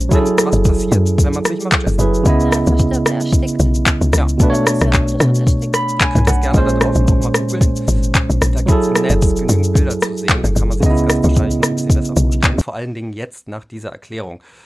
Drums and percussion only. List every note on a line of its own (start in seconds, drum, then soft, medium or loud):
0.00 shaker medium
0.11 kick loud
0.11 shaker medium
0.26 shaker medium
0.38 cross-stick loud
0.38 shaker loud
0.52 shaker medium
0.65 kick medium
0.65 shaker medium
0.79 shaker medium
0.92 shaker loud
1.06 shaker medium
1.18 kick loud
1.18 shaker medium
1.33 shaker soft
1.45 cross-stick medium
1.45 shaker medium
1.60 shaker soft
1.72 kick medium
1.72 clap medium
1.72 shaker medium
1.87 shaker medium
1.99 shaker loud
2.14 shaker medium
2.26 kick loud
2.26 shaker medium
2.40 shaker medium
2.52 cross-stick loud
2.52 shaker loud
2.67 shaker medium
2.79 kick medium
2.79 shaker medium
2.94 shaker medium
3.06 cross-stick loud
3.06 shaker loud
3.21 shaker medium
3.33 kick loud
3.33 shaker medium
3.47 shaker medium
3.59 shaker medium
3.75 shaker soft
3.86 kick medium
3.86 clap medium
3.86 shaker medium
4.02 shaker medium
4.13 cross-stick medium
4.13 shaker medium
4.29 shaker medium
4.40 kick loud
4.40 shaker medium
4.54 shaker medium
4.67 cross-stick loud
4.67 shaker loud
4.81 cross-stick medium
4.81 shaker medium
4.93 kick medium
4.93 clap medium
4.93 shaker medium
5.08 shaker medium
5.20 cross-stick loud
5.20 shaker loud
5.35 shaker medium
5.47 kick loud
5.47 shaker medium
5.62 shaker soft
5.74 cross-stick medium
5.74 shaker medium
5.89 shaker medium
6.00 kick medium
6.00 clap loud
6.00 shaker medium
6.15 mid tom medium
6.15 shaker medium
6.27 cross-stick medium
6.27 shaker loud
6.43 shaker medium
6.54 kick loud
6.54 shaker medium
6.69 shaker medium
6.81 cross-stick loud
6.81 shaker loud
6.95 shaker medium
7.08 kick medium
7.08 shaker medium
7.22 shaker medium
7.34 cross-stick loud
7.34 shaker loud
7.49 shaker medium
7.61 kick loud
7.61 shaker medium
7.76 shaker soft
7.88 shaker medium
8.03 shaker medium
8.15 kick medium
8.15 clap medium
8.15 shaker medium
8.30 shaker medium
8.42 cross-stick medium
8.42 shaker medium
8.57 shaker medium
8.69 kick loud
8.69 shaker medium
8.83 shaker medium
8.95 cross-stick loud
8.95 shaker loud
9.09 shaker medium
9.22 kick medium
9.22 shaker medium
9.36 shaker medium
9.49 shaker loud
9.64 shaker medium
9.75 kick loud
9.75 shaker medium
9.90 shaker soft
10.02 cross-stick medium
10.02 shaker medium
10.17 shaker medium
10.29 kick medium
10.29 clap medium
10.29 shaker medium
10.45 shaker medium
10.56 shaker medium
10.71 shaker medium
10.83 kick loud
10.83 shaker medium
10.97 shaker medium
11.10 cross-stick loud
11.10 shaker medium
11.24 shaker medium
11.36 kick medium
11.36 shaker medium
11.51 shaker medium
11.63 cross-stick loud
11.63 shaker loud
11.78 shaker medium
11.90 kick loud
11.90 shaker medium
12.05 shaker medium
12.17 shaker medium
12.32 shaker medium
12.43 kick medium
12.43 clap medium
12.43 shaker medium